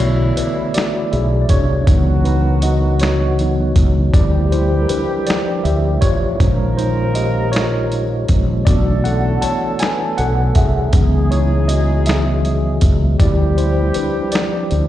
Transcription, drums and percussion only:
0.00 closed hi-hat
0.37 closed hi-hat
0.74 snare, closed hi-hat
1.13 closed hi-hat
1.49 kick, closed hi-hat
1.87 kick, closed hi-hat
2.25 closed hi-hat
2.62 closed hi-hat
2.99 snare, closed hi-hat
3.39 closed hi-hat
3.76 kick, closed hi-hat
4.14 kick, closed hi-hat
4.52 closed hi-hat
4.89 closed hi-hat
5.27 snare, closed hi-hat
5.65 closed hi-hat
6.02 kick, closed hi-hat
6.40 kick, closed hi-hat
6.79 closed hi-hat
7.15 closed hi-hat
7.53 snare, closed hi-hat
7.92 closed hi-hat
8.28 kick, closed hi-hat
8.67 kick, closed hi-hat
9.05 closed hi-hat
9.42 closed hi-hat
9.79 snare, closed hi-hat
10.18 closed hi-hat
10.55 kick, closed hi-hat
10.93 kick, closed hi-hat
11.32 closed hi-hat
11.69 closed hi-hat
12.06 snare, closed hi-hat
12.45 closed hi-hat
12.81 kick, closed hi-hat
13.20 kick, closed hi-hat
13.58 closed hi-hat
13.94 closed hi-hat
14.32 snare, closed hi-hat
14.71 closed hi-hat

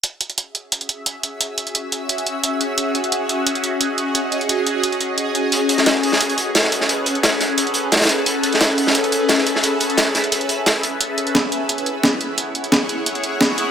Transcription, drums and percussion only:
0.04 closed hi-hat
0.21 closed hi-hat
0.30 closed hi-hat
0.38 closed hi-hat
0.55 closed hi-hat
0.72 closed hi-hat
0.81 closed hi-hat
0.89 closed hi-hat
1.06 closed hi-hat
1.23 closed hi-hat
1.41 closed hi-hat
1.58 closed hi-hat
1.67 closed hi-hat
1.75 closed hi-hat
1.92 closed hi-hat
2.09 closed hi-hat
2.18 closed hi-hat
2.26 closed hi-hat
2.44 closed hi-hat
2.61 closed hi-hat
2.78 closed hi-hat
2.95 closed hi-hat
3.04 closed hi-hat
3.12 closed hi-hat
3.29 closed hi-hat
3.47 closed hi-hat
3.55 closed hi-hat
3.64 closed hi-hat
3.81 closed hi-hat
3.98 closed hi-hat
4.15 closed hi-hat
4.32 closed hi-hat
4.41 closed hi-hat
4.49 closed hi-hat
4.66 closed hi-hat
4.84 closed hi-hat
4.92 closed hi-hat
5.01 closed hi-hat
5.18 closed hi-hat
5.35 closed hi-hat
5.52 closed hi-hat
5.69 closed hi-hat
5.78 snare, closed hi-hat
5.86 snare, closed hi-hat
6.03 closed hi-hat, open hi-hat
6.12 snare
6.20 closed hi-hat
6.30 closed hi-hat
6.38 closed hi-hat
6.55 snare, closed hi-hat
6.64 snare
6.72 closed hi-hat
6.81 snare
6.89 closed hi-hat
7.06 closed hi-hat
7.15 closed hi-hat
7.23 snare, closed hi-hat
7.40 snare, closed hi-hat
7.58 closed hi-hat
7.67 closed hi-hat
7.74 closed hi-hat
7.92 snare, closed hi-hat
7.96 snare, closed hi-hat
8.01 snare, closed hi-hat
8.05 snare, closed hi-hat
8.09 closed hi-hat
8.26 closed hi-hat
8.43 closed hi-hat
8.53 snare, closed hi-hat
8.61 snare, closed hi-hat
8.78 closed hi-hat, open hi-hat
8.87 snare
8.94 closed hi-hat
9.04 closed hi-hat
9.12 closed hi-hat
9.29 snare, closed hi-hat
9.38 snare
9.47 closed hi-hat
9.55 snare
9.63 closed hi-hat
9.80 closed hi-hat
9.90 closed hi-hat
9.97 snare, closed hi-hat
10.15 snare, closed hi-hat
10.24 closed hi-hat
10.32 closed hi-hat
10.41 closed hi-hat
10.49 closed hi-hat
10.66 snare, closed hi-hat
10.83 closed hi-hat
11.01 closed hi-hat
11.18 closed hi-hat
11.27 closed hi-hat
11.35 snare, closed hi-hat
11.52 closed hi-hat
11.69 closed hi-hat
11.78 closed hi-hat
11.86 closed hi-hat
12.03 snare, closed hi-hat
12.21 closed hi-hat
12.38 closed hi-hat
12.55 closed hi-hat
12.64 closed hi-hat
12.72 snare, closed hi-hat
12.89 closed hi-hat
13.06 closed hi-hat
13.15 closed hi-hat
13.24 closed hi-hat
13.41 snare, closed hi-hat
13.58 closed hi-hat

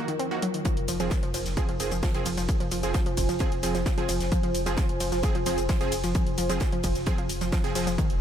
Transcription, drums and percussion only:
0.08 closed hi-hat
0.19 closed hi-hat
0.42 closed hi-hat
0.54 closed hi-hat
0.65 kick, closed hi-hat, shaker
0.77 closed hi-hat
0.88 closed hi-hat, open hi-hat, ride, shaker
1.00 closed hi-hat, shaker
1.10 kick, snare, closed hi-hat, shaker
1.23 closed hi-hat
1.34 closed hi-hat, open hi-hat, ride, shaker
1.46 snare, closed hi-hat, shaker
1.57 kick, closed hi-hat, shaker
1.69 closed hi-hat
1.80 closed hi-hat, open hi-hat, ride, shaker
1.92 closed hi-hat, shaker
2.03 kick, snare, closed hi-hat, open hi-hat, shaker
2.14 closed hi-hat
2.25 closed hi-hat, open hi-hat, ride, shaker
2.37 snare, closed hi-hat, shaker
2.48 kick, closed hi-hat, shaker
2.60 closed hi-hat
2.71 closed hi-hat, open hi-hat, ride, shaker
2.83 closed hi-hat, shaker
2.94 kick, snare, closed hi-hat, shaker
3.06 closed hi-hat
3.17 kick, closed hi-hat, open hi-hat, ride, shaker
3.28 snare, closed hi-hat, shaker
3.39 kick, closed hi-hat, shaker
3.52 closed hi-hat
3.63 closed hi-hat, open hi-hat, ride, shaker
3.75 snare, closed hi-hat, shaker
3.86 kick, snare, closed hi-hat, shaker
3.98 closed hi-hat
4.08 closed hi-hat, open hi-hat, ride, shaker
4.20 snare, closed hi-hat, shaker
4.32 kick, closed hi-hat, shaker
4.43 closed hi-hat
4.55 closed hi-hat, open hi-hat, ride, shaker
4.66 closed hi-hat, shaker
4.77 kick, snare, closed hi-hat, shaker
4.89 closed hi-hat
5.00 closed hi-hat, open hi-hat, ride, shaker
5.12 snare, closed hi-hat, shaker
5.23 kick, closed hi-hat, shaker
5.35 closed hi-hat
5.46 closed hi-hat, open hi-hat, ride, shaker
5.58 closed hi-hat, shaker
5.69 kick, snare, closed hi-hat, open hi-hat, shaker
5.81 closed hi-hat
5.92 closed hi-hat, open hi-hat, ride, shaker
6.04 snare, closed hi-hat, shaker
6.15 kick, closed hi-hat, shaker
6.27 closed hi-hat
6.38 closed hi-hat, open hi-hat, ride, shaker
6.50 closed hi-hat, shaker
6.60 kick, snare, closed hi-hat, shaker
6.72 closed hi-hat
6.83 kick, closed hi-hat, open hi-hat, ride, shaker
6.95 snare, closed hi-hat, shaker
7.06 kick, closed hi-hat, shaker
7.18 closed hi-hat
7.29 closed hi-hat, open hi-hat, ride, shaker
7.41 snare, closed hi-hat, shaker
7.52 kick, snare, closed hi-hat, shaker
7.64 closed hi-hat
7.75 closed hi-hat, open hi-hat, ride, shaker
7.87 snare, closed hi-hat, shaker
7.98 kick, closed hi-hat, shaker
8.10 closed hi-hat

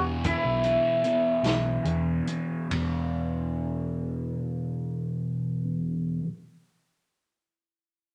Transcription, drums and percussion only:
0.24 kick, closed hi-hat
0.64 closed hi-hat
1.04 closed hi-hat
1.44 snare, closed hi-hat
1.85 closed hi-hat
2.27 closed hi-hat
2.71 kick, ride

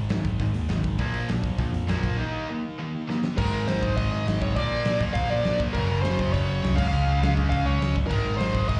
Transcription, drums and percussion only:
0.09 snare, open hi-hat
0.24 kick, open hi-hat
0.40 kick, open hi-hat
0.54 open hi-hat
0.69 snare, open hi-hat
0.84 kick, open hi-hat
0.99 kick, open hi-hat
1.14 open hi-hat
1.29 snare, open hi-hat
1.43 kick, open hi-hat
1.58 kick, open hi-hat
1.74 open hi-hat
1.89 snare, open hi-hat
2.03 kick, open hi-hat
3.10 snare
3.24 snare
3.38 kick, crash
3.68 snare, open hi-hat
3.83 kick
3.97 kick, open hi-hat
4.27 snare, open hi-hat
4.42 kick
4.56 kick, open hi-hat
4.85 snare, open hi-hat
5.01 kick
5.14 kick, open hi-hat
5.44 snare, open hi-hat
5.60 kick
5.74 kick, open hi-hat
6.04 snare, open hi-hat
6.19 kick
6.34 kick, open hi-hat
6.64 snare, open hi-hat
6.78 kick, crash
7.23 snare, open hi-hat
7.37 kick
7.52 kick, open hi-hat
7.82 snare, open hi-hat
7.96 kick
8.11 kick, crash
8.40 snare, open hi-hat
8.55 kick
8.69 kick, open hi-hat

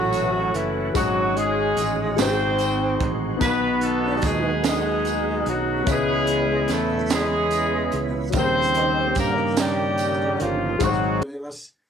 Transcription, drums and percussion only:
0.13 closed hi-hat, tambourine
0.54 closed hi-hat
0.95 kick, closed hi-hat, tambourine
1.37 closed hi-hat
1.77 closed hi-hat, tambourine
2.18 snare, closed hi-hat, tambourine
2.58 closed hi-hat, tambourine
3.00 kick, closed hi-hat
3.41 kick, closed hi-hat, tambourine
3.81 closed hi-hat
4.22 kick, closed hi-hat, tambourine
4.64 snare, closed hi-hat, tambourine
5.05 closed hi-hat, tambourine
5.46 closed hi-hat
5.87 kick, closed hi-hat, tambourine
6.27 closed hi-hat
6.68 snare, closed hi-hat, tambourine
7.10 snare, closed hi-hat, tambourine
7.51 closed hi-hat, tambourine
7.92 closed hi-hat
8.32 kick, closed hi-hat, tambourine
8.74 closed hi-hat
9.15 kick, closed hi-hat, tambourine
9.57 snare, closed hi-hat, tambourine
9.98 closed hi-hat, tambourine
10.40 closed hi-hat
10.80 kick, closed hi-hat, tambourine

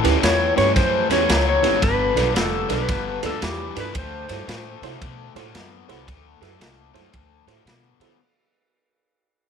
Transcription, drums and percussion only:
0.05 snare, ride
0.23 snare, ride
0.58 snare, ride
0.76 kick, snare, ride
1.10 snare, ride
1.29 snare, ride
1.64 snare, ride
1.82 kick, snare, ride
2.17 snare, ride
2.36 snare, ride
2.70 snare, ride
2.89 kick, snare, ride
3.23 snare, ride
3.42 snare, ride
3.76 snare, ride
3.95 kick, ride
4.29 snare, ride
4.49 snare, ride
4.83 snare, ride
5.02 kick, ride
5.36 snare, ride
5.55 snare, ride
5.89 snare, ride
6.08 kick, ride
6.42 snare, ride
6.61 snare, ride
6.95 snare, ride
7.13 kick, ride
7.48 snare, ride
7.67 snare, ride
8.01 snare, ride

